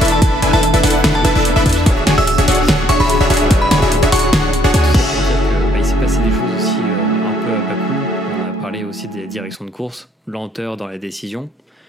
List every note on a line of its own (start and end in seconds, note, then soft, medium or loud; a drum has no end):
0.00 0.20 E1 medium
0.00 1.83 E3 medium
0.00 1.83 B3 medium
0.00 1.83 D4 medium
0.00 0.19 D4 loud
0.00 0.19 E4 medium
0.00 1.83 A4 medium
0.00 0.19 A4 medium
0.00 0.19 B4 medium
0.00 0.19 E5 loud
0.00 closed hi-hat soft
0.05 closed hi-hat medium
0.08 0.18 A5 medium
0.08 closed hi-hat medium
0.22 0.40 E1 loud
0.22 0.39 D4 medium
0.22 0.39 E4 medium
0.22 0.39 A4 medium
0.22 0.39 B4 medium
0.22 0.39 E5 loud
0.22 0.29 A5 medium
0.22 kick loud
0.22 closed hi-hat medium
0.42 0.51 E1 loud
0.42 0.52 D4 medium
0.42 0.52 E4 medium
0.42 0.52 A4 medium
0.42 0.52 B4 medium
0.42 0.52 G#5 medium
0.42 closed hi-hat medium
0.53 0.72 E1 loud
0.53 0.64 D4 medium
0.53 0.64 E4 medium
0.53 0.64 A4 medium
0.53 0.64 B4 medium
0.53 0.64 E5 medium
0.53 0.68 A5 medium
0.63 closed hi-hat medium
0.74 0.82 E1 medium
0.74 0.81 D4 medium
0.74 0.81 E4 medium
0.74 0.81 A4 medium
0.74 0.81 B4 medium
0.74 0.81 E5 medium
0.74 closed hi-hat medium
0.83 1.02 E1 medium
0.83 1.01 D4 medium
0.83 1.01 E4 medium
0.83 1.01 A4 medium
0.83 1.01 B4 medium
0.83 1.01 F#5 loud
0.83 closed hi-hat medium
0.83 open hi-hat loud
0.90 closed hi-hat medium
1.04 1.23 E1 loud
1.04 1.22 D4 medium
1.04 1.22 E4 medium
1.04 1.22 A4 medium
1.04 1.22 B4 medium
1.04 1.22 F#5 medium
1.04 snare loud
1.04 closed hi-hat medium
1.15 1.21 A5 medium
1.24 1.33 E1 loud
1.24 1.34 D4 loud
1.24 1.34 E4 medium
1.24 1.34 A4 medium
1.24 1.34 B4 medium
1.24 1.34 E5 loud
1.24 1.32 A5 medium
1.24 closed hi-hat medium
1.35 1.54 E1 loud
1.35 1.53 D4 medium
1.35 1.53 E4 medium
1.35 1.53 A4 medium
1.35 1.53 B4 medium
1.35 1.53 E5 medium
1.45 closed hi-hat medium
1.56 1.64 E1 loud
1.56 1.63 D4 medium
1.56 1.63 E4 medium
1.56 1.63 A4 medium
1.56 1.63 B4 medium
1.56 1.63 E5 loud
1.66 1.84 E2 loud
1.66 1.84 D4 loud
1.66 1.84 E4 medium
1.66 1.84 A4 medium
1.66 1.84 B4 medium
1.66 1.84 E5 loud
1.66 kick medium
1.66 closed hi-hat soft
1.69 closed hi-hat medium
1.73 closed hi-hat medium
1.86 2.05 D1 loud
1.86 4.91 D3 medium
1.86 4.91 C#4 medium
1.86 2.04 D4 medium
1.86 4.91 E4 medium
1.86 2.04 F#4 medium
1.86 4.91 F#4 medium
1.86 4.91 G#4 medium
1.86 2.04 G#4 medium
1.86 2.04 C#5 medium
1.86 2.04 E5 loud
1.86 kick loud
1.86 closed hi-hat medium
2.07 2.16 D1 loud
2.07 2.16 D4 medium
2.07 2.16 F#4 medium
2.07 2.16 G#4 medium
2.07 2.16 C#5 medium
2.07 2.16 G#5 medium
2.07 snare medium
2.07 closed hi-hat medium
2.18 2.36 D1 loud
2.18 2.28 D4 medium
2.18 2.28 F#4 medium
2.18 2.28 G#4 medium
2.18 2.28 C#5 medium
2.18 2.28 E5 medium
2.18 2.24 E6 medium
2.27 2.34 E6 medium
2.27 closed hi-hat medium
2.38 2.46 D1 loud
2.38 2.46 D4 medium
2.38 2.46 F#4 medium
2.38 2.46 G#4 medium
2.38 2.46 C#5 medium
2.38 2.46 E5 medium
2.38 closed hi-hat medium
2.48 2.66 D1 loud
2.48 2.66 D4 medium
2.48 2.66 F#4 medium
2.48 2.66 G#4 medium
2.48 2.66 C#5 medium
2.48 2.66 F#5 loud
2.48 closed hi-hat medium
2.48 open hi-hat loud
2.55 closed hi-hat medium
2.68 2.87 D1 loud
2.68 2.87 D4 medium
2.68 2.87 F#4 medium
2.68 2.87 G#4 medium
2.68 2.87 C#5 medium
2.68 2.87 F#5 medium
2.68 snare loud
2.68 closed hi-hat medium
2.89 2.98 D1 medium
2.89 2.98 D4 loud
2.89 2.98 F#4 medium
2.89 2.98 G#4 medium
2.89 2.98 C#5 medium
2.89 2.98 E5 loud
2.89 2.98 C#6 loud
2.89 closed hi-hat medium
3.00 3.18 D1 loud
3.00 3.17 D4 medium
3.00 3.17 F#4 medium
3.00 3.17 G#4 medium
3.00 3.17 C#5 medium
3.00 3.17 E5 medium
3.00 3.06 B5 medium
3.10 3.17 B5 medium
3.10 closed hi-hat medium
3.20 3.28 D1 loud
3.20 3.28 D4 medium
3.20 3.28 F#4 medium
3.20 3.28 G#4 medium
3.20 3.28 C#5 medium
3.20 3.28 E5 loud
3.30 3.49 D1 loud
3.30 3.48 D4 loud
3.30 3.48 F#4 medium
3.30 3.48 G#4 medium
3.30 3.48 C#5 medium
3.30 3.48 E5 loud
3.30 closed hi-hat soft
3.34 closed hi-hat medium
3.37 closed hi-hat medium
3.51 3.69 D1 loud
3.51 3.68 D4 medium
3.51 3.68 F#4 medium
3.51 3.68 G#4 medium
3.51 3.68 C#5 medium
3.51 3.68 E5 loud
3.51 kick loud
3.51 closed hi-hat medium
3.62 3.68 B5 medium
3.71 3.80 D1 loud
3.71 3.80 D4 medium
3.71 3.80 F#4 medium
3.71 3.80 G#4 medium
3.71 3.80 C#5 medium
3.71 3.80 G#5 medium
3.71 3.78 B5 medium
3.71 snare medium
3.71 closed hi-hat medium
3.82 4.00 D1 loud
3.82 3.93 D4 medium
3.82 3.93 F#4 medium
3.82 3.93 G#4 medium
3.82 3.93 C#5 medium
3.82 3.93 E5 medium
3.92 closed hi-hat medium
4.03 4.10 D1 loud
4.03 4.10 D4 medium
4.03 4.10 F#4 medium
4.03 4.10 G#4 medium
4.03 4.10 C#5 medium
4.03 4.10 E5 medium
4.03 closed hi-hat medium
4.12 4.31 D1 loud
4.12 4.30 D4 medium
4.12 4.30 F#4 medium
4.12 4.30 G#4 medium
4.12 4.30 C#5 medium
4.12 4.30 F#5 loud
4.12 4.19 C#6 medium
4.12 closed hi-hat medium
4.12 open hi-hat loud
4.19 4.29 C#6 medium
4.19 closed hi-hat medium
4.33 4.62 D1 loud
4.33 4.51 D4 medium
4.33 4.51 F#4 medium
4.33 4.51 G#4 medium
4.33 4.51 C#5 medium
4.33 4.51 F#5 medium
4.33 snare loud
4.33 closed hi-hat medium
4.53 closed hi-hat medium
4.64 4.72 D1 loud
4.64 4.72 D4 loud
4.64 4.72 F#4 medium
4.64 4.72 G#4 medium
4.64 4.72 C#5 medium
4.64 4.72 F#5 loud
4.74 4.92 D2 loud
4.74 4.92 D4 medium
4.74 4.92 F#4 medium
4.74 4.92 G#4 medium
4.74 4.92 C#5 medium
4.74 4.92 G#5 medium
4.74 closed hi-hat medium
4.94 6.34 F#1 medium
4.94 8.42 F#3 medium
4.94 8.42 A3 medium
4.94 8.42 C#4 medium
4.94 8.42 E4 medium
4.94 8.42 F#4 medium
4.94 8.42 G#4 medium
4.94 8.42 A4 medium
4.94 8.42 E5 loud
4.94 8.42 G#5 medium
4.94 kick loud
4.94 crash medium